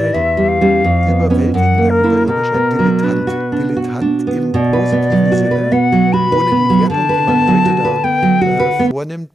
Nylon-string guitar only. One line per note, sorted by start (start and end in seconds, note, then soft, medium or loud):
0.00 0.10 A2 medium
0.00 0.14 E3 soft
0.14 0.81 E2 medium
0.37 0.60 G3 soft
0.61 0.82 G3 soft
0.61 0.82 C#4 soft
0.84 1.52 F2 medium
1.08 1.29 B3 soft
1.30 1.51 B3 soft
1.30 1.51 C#4 soft
1.54 2.26 F#2 medium
1.78 2.02 A#3 soft
2.03 2.25 A#3 soft
2.03 2.26 E4 soft
2.28 4.50 B2 soft
2.54 2.93 B3 soft
2.79 3.18 F#3 soft
3.03 3.42 D4 soft
3.27 3.67 F#4 soft
3.52 3.92 D4 soft
3.77 4.17 F#4 soft
4.01 4.43 D4 soft
4.27 4.53 B3 soft
4.54 6.85 B2 medium
4.73 5.05 B4 soft
4.92 5.24 B3 soft
5.12 5.43 F#3 soft
5.32 5.64 F#4 soft
5.51 5.84 B4 soft
5.72 6.05 B3 medium
5.92 6.25 F#3 soft
6.14 6.44 F#4 soft
6.32 6.63 B4 medium
6.52 6.82 B3 soft
6.70 6.89 F#3 soft
6.90 8.91 D3 medium
7.09 7.39 B4 medium
7.28 7.58 B3 soft
7.47 7.78 F#3 medium
7.66 7.96 F#4 medium
7.84 8.15 B4 soft
8.04 8.34 B3 medium
8.22 8.53 F#3 soft
8.41 8.72 F#4 medium
8.60 8.90 B4 medium
8.79 8.91 B3 medium